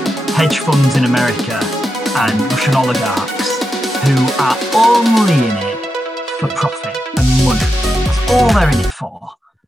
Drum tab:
CC |----------------|----------------|----------------|----------------|
HH |xxoxxxoxxxoxxxox|xxoxxxoxxxoxxxox|xxoxxxoxxxoxxxox|----------------|
CP |----------------|----------------|----------------|----------------|
SD |o-o-o-o-o-o-o-o-|o-o-o-o-o-o-o-o-|oooooooooooooooo|----------------|
CG |----------------|-----o--o-------|----------------|----------------|
BD |o---o---o---o---|o---o---o---o---|o---o---o---o---|----------------|

CC |x---------------|
HH |xxoxxxoxxxoxxxox|
CP |----x-------x---|
SD |----------------|
CG |----------------|
BD |o---o---o---o---|